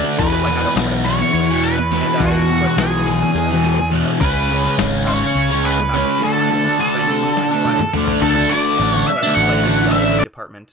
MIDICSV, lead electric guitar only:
0, 0, Header, 1, 2, 480
1, 0, Start_track
1, 0, Tempo, 573614
1, 167, Time_signature, 7, 3, 24, 8
1, 8569, End_track
2, 0, Start_track
2, 0, Title_t, "Lead electric guitar"
2, 0, Program_c, 0, 29
2, 160, Note_on_c, 0, 71, 105
2, 610, Note_off_c, 0, 71, 0
2, 881, Note_on_c, 0, 73, 105
2, 1366, Note_on_c, 0, 71, 89
2, 1379, Note_off_c, 0, 73, 0
2, 1842, Note_on_c, 0, 66, 81
2, 1861, Note_off_c, 0, 71, 0
2, 2335, Note_on_c, 0, 68, 70
2, 2339, Note_off_c, 0, 66, 0
2, 3257, Note_off_c, 0, 68, 0
2, 3520, Note_on_c, 0, 71, 103
2, 3970, Note_off_c, 0, 71, 0
2, 4249, Note_on_c, 0, 73, 103
2, 4734, Note_on_c, 0, 71, 85
2, 4742, Note_off_c, 0, 73, 0
2, 5211, Note_off_c, 0, 71, 0
2, 5214, Note_on_c, 0, 69, 91
2, 5688, Note_off_c, 0, 69, 0
2, 5698, Note_on_c, 0, 69, 63
2, 6619, Note_off_c, 0, 69, 0
2, 6880, Note_on_c, 0, 69, 91
2, 7107, Note_on_c, 0, 74, 92
2, 7131, Note_off_c, 0, 69, 0
2, 7475, Note_off_c, 0, 74, 0
2, 7475, Note_on_c, 0, 73, 92
2, 7588, Note_off_c, 0, 73, 0
2, 7591, Note_on_c, 0, 76, 98
2, 7819, Note_on_c, 0, 78, 98
2, 7822, Note_off_c, 0, 76, 0
2, 8297, Note_on_c, 0, 76, 90
2, 8328, Note_off_c, 0, 78, 0
2, 8528, Note_off_c, 0, 76, 0
2, 8532, Note_on_c, 0, 74, 90
2, 8569, Note_off_c, 0, 74, 0
2, 8569, End_track
0, 0, End_of_file